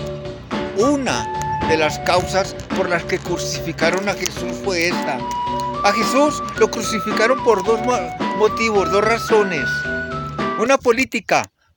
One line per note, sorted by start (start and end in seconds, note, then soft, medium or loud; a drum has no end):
0.00 0.19 D2 loud
0.00 0.36 A3 medium
0.00 0.36 F#4 medium
0.00 0.36 D5 medium
0.24 0.46 B1 medium
0.24 kick medium
0.24 closed hi-hat medium
0.24 tambourine soft
0.51 0.91 A3 medium
0.51 0.66 D4 medium
0.51 0.59 E4 medium
0.51 0.66 F#4 medium
0.51 0.66 A4 medium
0.51 0.91 D5 medium
0.51 snare loud
0.51 clap medium
0.51 closed hi-hat medium
0.51 tambourine medium
0.58 0.94 F#4 medium
0.66 muted fingered electric bass stroke soft
0.66 closed hi-hat medium
0.79 1.01 C#2 medium
0.79 0.88 D6 loud
0.79 kick medium
0.79 closed hi-hat medium
0.79 tambourine soft
1.06 1.46 A3 medium
1.06 1.14 E4 medium
1.06 1.46 A4 medium
1.06 1.92 A5 medium
1.06 kick medium
1.06 closed hi-hat medium
1.14 1.49 F#4 medium
1.20 muted fingered electric bass stroke soft
1.34 1.67 D2 medium
1.34 kick medium
1.34 closed hi-hat medium
1.34 tambourine medium
1.60 2.00 A3 medium
1.60 1.75 D4 medium
1.60 2.00 F#4 medium
1.60 1.76 F#4 medium
1.60 1.76 A4 medium
1.60 1.68 C#5 medium
1.60 snare medium
1.60 clap medium
1.60 closed hi-hat medium
1.60 tambourine medium
1.68 2.04 D5 medium
1.89 2.00 C#2 medium
1.89 2.45 F#5 medium
1.89 kick medium
1.89 open hi-hat soft
1.89 tambourine medium
2.02 2.13 D#2 medium
2.02 snare soft
2.15 2.38 D2 medium
2.15 2.55 A3 medium
2.15 2.55 F#4 medium
2.15 2.23 C#5 medium
2.15 kick loud
2.15 closed hi-hat loud
2.15 tambourine medium
2.22 2.58 D5 medium
2.44 2.87 B1 medium
2.44 kick medium
2.44 closed hi-hat medium
2.44 tambourine soft
2.70 3.10 A3 medium
2.70 2.85 D4 medium
2.70 3.10 F#4 medium
2.70 2.85 F#4 medium
2.70 2.85 A4 medium
2.70 2.78 C#5 medium
2.70 snare loud
2.70 clap medium
2.70 closed hi-hat medium
2.70 tambourine loud
2.77 3.13 D5 loud
2.86 closed hi-hat medium
2.98 3.21 C#2 medium
2.98 kick medium
2.98 closed hi-hat medium
2.98 tambourine soft
3.13 closed hi-hat soft
3.25 3.48 D2 medium
3.25 3.65 A3 medium
3.25 3.65 F#4 medium
3.25 3.33 C#5 medium
3.25 kick medium
3.25 closed hi-hat medium
3.32 3.68 D5 loud
3.54 3.86 C#2 medium
3.54 kick medium
3.54 closed hi-hat medium
3.54 tambourine medium
3.81 4.20 A3 medium
3.81 3.95 D4 medium
3.81 4.20 F#4 medium
3.81 3.95 F#4 medium
3.81 3.95 A4 medium
3.81 4.20 D5 medium
3.81 snare medium
3.81 clap medium
3.81 closed hi-hat medium
3.81 tambourine medium
4.08 4.20 B1 medium
4.08 kick medium
4.08 closed hi-hat medium
4.08 tambourine medium
4.22 4.33 C2 medium
4.22 snare soft
4.35 4.58 B1 loud
4.35 4.75 B3 medium
4.35 4.75 F#4 medium
4.35 4.75 D5 medium
4.35 kick loud
4.35 closed hi-hat medium
4.35 tambourine medium
4.64 4.85 A1 medium
4.64 kick medium
4.64 closed hi-hat medium
4.64 tambourine soft
4.90 5.30 B3 medium
4.90 5.04 D4 medium
4.90 5.30 F#4 medium
4.90 5.05 F#4 medium
4.90 5.05 B4 medium
4.90 5.30 D5 medium
4.90 5.18 A5 medium
4.90 snare medium
4.90 clap loud
4.90 closed hi-hat medium
4.90 tambourine medium
5.05 muted fingered electric bass stroke soft
5.05 closed hi-hat soft
5.18 5.40 B1 medium
5.18 5.75 B5 loud
5.18 kick medium
5.18 closed hi-hat medium
5.18 tambourine soft
5.33 closed hi-hat soft
5.46 5.74 C#2 medium
5.46 5.85 B3 medium
5.46 5.85 F#4 medium
5.46 5.53 C#5 medium
5.46 kick medium
5.46 closed hi-hat loud
5.46 tambourine soft
5.53 5.88 D5 medium
5.74 6.06 B1 medium
5.74 6.55 D6 loud
5.74 kick medium
5.74 closed hi-hat medium
5.74 tambourine medium
6.00 6.40 B3 medium
6.00 6.14 D4 medium
6.00 6.15 F#4 medium
6.00 6.40 F#4 medium
6.00 6.15 B4 loud
6.00 6.08 C#5 medium
6.00 snare medium
6.00 clap medium
6.00 closed hi-hat medium
6.00 tambourine medium
6.08 6.43 D5 medium
6.16 snare soft
6.28 6.39 A1 medium
6.28 kick medium
6.28 closed hi-hat medium
6.28 tambourine medium
6.43 6.53 C2 medium
6.43 snare soft
6.56 6.77 B1 medium
6.56 6.95 B3 medium
6.56 6.95 F#4 medium
6.56 6.63 C#5 medium
6.56 6.62 F#6 loud
6.56 kick loud
6.56 closed hi-hat medium
6.56 tambourine medium
6.64 6.99 D5 medium
6.83 7.04 A1 medium
6.83 7.12 E6 medium
6.83 kick medium
6.83 closed hi-hat medium
6.83 tambourine soft
7.10 7.50 B3 medium
7.10 7.24 D4 medium
7.10 7.24 F#4 medium
7.10 7.50 F#4 medium
7.10 7.25 B4 medium
7.10 7.50 D5 medium
7.10 7.40 D6 medium
7.10 snare loud
7.10 clap medium
7.10 closed hi-hat medium
7.10 tambourine medium
7.24 muted fingered electric bass stroke soft
7.24 closed hi-hat soft
7.37 7.60 B1 medium
7.37 7.66 B5 medium
7.37 kick medium
7.37 closed hi-hat medium
7.37 tambourine soft
7.51 closed hi-hat soft
7.64 8.05 B3 medium
7.64 8.05 F#4 medium
7.64 8.05 D5 medium
7.64 8.19 F#5 medium
7.64 kick medium
7.64 closed hi-hat medium
7.79 7.90 C#2 medium
7.93 8.04 B1 medium
7.93 kick medium
7.93 closed hi-hat medium
7.93 tambourine medium
8.06 8.17 A1 medium
8.19 8.59 B3 medium
8.19 8.33 D4 medium
8.19 8.59 F#4 medium
8.19 8.34 F#4 medium
8.19 8.34 B4 medium
8.19 8.27 C#5 medium
8.19 8.45 B5 medium
8.19 snare loud
8.19 clap medium
8.19 closed hi-hat medium
8.19 tambourine medium
8.26 8.62 D5 medium
8.34 8.45 B1 medium
8.34 snare soft
8.47 8.58 F#2 medium
8.47 8.73 D6 medium
8.47 kick medium
8.47 closed hi-hat medium
8.47 tambourine medium
8.61 8.72 F2 medium
8.74 8.96 E2 loud
8.74 9.14 B3 medium
8.74 9.14 G4 medium
8.74 9.14 E5 medium
8.74 9.29 E6 medium
8.74 kick loud
8.74 closed hi-hat medium
8.74 tambourine medium
9.02 9.23 C#2 medium
9.02 kick medium
9.02 closed hi-hat medium
9.28 9.68 B3 medium
9.28 9.43 E4 medium
9.28 9.43 G4 medium
9.28 9.69 G4 medium
9.28 9.44 B4 medium
9.28 9.68 E5 medium
9.28 9.56 F#6 medium
9.28 snare loud
9.28 clap medium
9.28 closed hi-hat medium
9.28 tambourine medium
9.44 muted fingered electric bass stroke soft
9.56 9.78 D2 medium
9.56 10.13 F#6 loud
9.56 kick medium
9.56 closed hi-hat medium
9.56 tambourine soft
9.70 closed hi-hat soft
9.83 10.06 E2 medium
9.83 10.23 B3 medium
9.83 10.23 G4 medium
9.83 10.23 E5 medium
9.83 kick medium
9.83 closed hi-hat medium
9.83 tambourine soft
10.11 10.44 D2 medium
10.11 10.40 E6 medium
10.11 kick medium
10.11 closed hi-hat medium
10.11 tambourine medium
10.38 10.66 B3 medium
10.38 10.52 E4 medium
10.38 10.66 G4 medium
10.38 10.53 G4 medium
10.38 10.53 B4 medium
10.38 10.66 E5 medium
10.38 10.66 D6 medium
10.38 snare medium
10.38 clap medium
10.38 closed hi-hat medium
10.38 tambourine medium